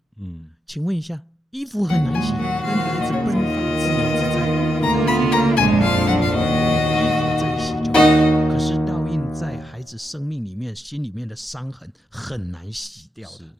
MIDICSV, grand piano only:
0, 0, Header, 1, 2, 480
1, 0, Start_track
1, 0, Key_signature, -6, "minor"
1, 0, Tempo, 495050
1, 1834, Time_signature, 6, 3, 24, 8
1, 5654, Tempo, 525394
1, 9972, End_track
2, 0, Start_track
2, 0, Title_t, "Grand piano"
2, 0, Program_c, 0, 0
2, 1838, Note_on_c, 0, 39, 39
2, 1956, Note_on_c, 0, 46, 33
2, 1997, Control_c, 0, 64, 127
2, 2076, Note_on_c, 0, 66, 31
2, 2148, Note_off_c, 0, 46, 0
2, 2191, Note_on_c, 0, 46, 32
2, 2267, Note_off_c, 0, 66, 0
2, 2310, Note_on_c, 0, 58, 32
2, 2384, Note_off_c, 0, 46, 0
2, 2426, Note_on_c, 0, 46, 31
2, 2503, Note_off_c, 0, 58, 0
2, 2529, Note_off_c, 0, 39, 0
2, 2543, Note_on_c, 0, 39, 37
2, 2620, Note_off_c, 0, 46, 0
2, 2662, Note_on_c, 0, 58, 34
2, 2779, Note_on_c, 0, 66, 37
2, 2855, Note_off_c, 0, 58, 0
2, 2899, Note_on_c, 0, 46, 37
2, 2974, Note_off_c, 0, 66, 0
2, 3022, Note_on_c, 0, 58, 32
2, 3094, Note_off_c, 0, 46, 0
2, 3137, Note_on_c, 0, 46, 34
2, 3215, Note_off_c, 0, 58, 0
2, 3240, Note_off_c, 0, 39, 0
2, 3257, Note_on_c, 0, 39, 47
2, 3261, Note_off_c, 0, 46, 0
2, 3282, Control_c, 0, 64, 0
2, 3377, Note_on_c, 0, 51, 36
2, 3417, Control_c, 0, 64, 127
2, 3499, Note_on_c, 0, 65, 41
2, 3572, Note_off_c, 0, 51, 0
2, 3618, Note_on_c, 0, 51, 40
2, 3691, Note_off_c, 0, 65, 0
2, 3732, Note_on_c, 0, 59, 41
2, 3809, Note_off_c, 0, 51, 0
2, 3851, Note_on_c, 0, 51, 43
2, 3924, Note_off_c, 0, 59, 0
2, 3957, Note_off_c, 0, 39, 0
2, 3971, Note_on_c, 0, 39, 45
2, 4042, Note_off_c, 0, 51, 0
2, 4084, Note_on_c, 0, 59, 43
2, 4205, Note_on_c, 0, 65, 47
2, 4277, Note_off_c, 0, 59, 0
2, 4326, Note_on_c, 0, 51, 50
2, 4396, Note_off_c, 0, 65, 0
2, 4441, Note_on_c, 0, 59, 46
2, 4516, Note_off_c, 0, 51, 0
2, 4556, Note_on_c, 0, 51, 48
2, 4633, Note_off_c, 0, 59, 0
2, 4660, Note_off_c, 0, 39, 0
2, 4676, Note_on_c, 0, 38, 59
2, 4680, Note_off_c, 0, 51, 0
2, 4703, Control_c, 0, 64, 0
2, 4797, Note_on_c, 0, 50, 50
2, 4894, Control_c, 0, 64, 127
2, 4922, Note_on_c, 0, 65, 56
2, 4994, Note_off_c, 0, 50, 0
2, 5043, Note_on_c, 0, 50, 55
2, 5117, Note_off_c, 0, 65, 0
2, 5164, Note_on_c, 0, 58, 54
2, 5238, Note_off_c, 0, 50, 0
2, 5289, Note_on_c, 0, 50, 48
2, 5359, Note_off_c, 0, 58, 0
2, 5383, Note_off_c, 0, 38, 0
2, 5408, Note_on_c, 0, 34, 68
2, 5409, Note_off_c, 0, 50, 0
2, 5426, Control_c, 0, 64, 0
2, 5530, Note_on_c, 0, 41, 51
2, 5584, Control_c, 0, 64, 127
2, 5657, Note_on_c, 0, 65, 55
2, 5723, Note_off_c, 0, 41, 0
2, 5768, Note_on_c, 0, 41, 52
2, 5843, Note_off_c, 0, 65, 0
2, 5896, Note_on_c, 0, 62, 49
2, 5958, Note_off_c, 0, 41, 0
2, 6011, Note_on_c, 0, 41, 46
2, 6083, Note_off_c, 0, 62, 0
2, 6106, Note_off_c, 0, 34, 0
2, 6127, Note_on_c, 0, 39, 60
2, 6130, Note_off_c, 0, 41, 0
2, 6148, Control_c, 0, 64, 0
2, 6249, Note_on_c, 0, 46, 40
2, 6295, Control_c, 0, 64, 127
2, 6369, Note_on_c, 0, 66, 46
2, 6442, Note_off_c, 0, 46, 0
2, 6487, Note_on_c, 0, 46, 40
2, 6562, Note_off_c, 0, 66, 0
2, 6608, Note_on_c, 0, 63, 40
2, 6682, Note_off_c, 0, 46, 0
2, 6730, Note_on_c, 0, 46, 42
2, 6804, Note_off_c, 0, 63, 0
2, 6838, Note_off_c, 0, 39, 0
2, 6851, Note_on_c, 0, 39, 47
2, 6926, Note_off_c, 0, 46, 0
2, 6974, Note_on_c, 0, 63, 38
2, 7100, Note_on_c, 0, 66, 49
2, 7173, Note_off_c, 0, 63, 0
2, 7228, Note_on_c, 0, 46, 44
2, 7299, Note_off_c, 0, 66, 0
2, 7342, Note_on_c, 0, 63, 37
2, 7425, Note_off_c, 0, 46, 0
2, 7465, Note_on_c, 0, 46, 43
2, 7540, Note_off_c, 0, 63, 0
2, 7568, Note_off_c, 0, 39, 0
2, 7582, Note_on_c, 0, 70, 66
2, 7582, Note_on_c, 0, 78, 69
2, 7583, Note_on_c, 0, 39, 71
2, 7583, Note_on_c, 0, 66, 62
2, 7584, Note_on_c, 0, 51, 67
2, 7586, Note_on_c, 0, 63, 62
2, 7588, Note_off_c, 0, 46, 0
2, 7610, Control_c, 0, 64, 0
2, 7738, Control_c, 0, 64, 127
2, 7850, Note_off_c, 0, 70, 0
2, 7850, Note_off_c, 0, 78, 0
2, 7851, Note_off_c, 0, 39, 0
2, 7851, Note_off_c, 0, 51, 0
2, 7851, Note_off_c, 0, 66, 0
2, 7852, Note_off_c, 0, 63, 0
2, 9040, Control_c, 0, 64, 0
2, 9972, End_track
0, 0, End_of_file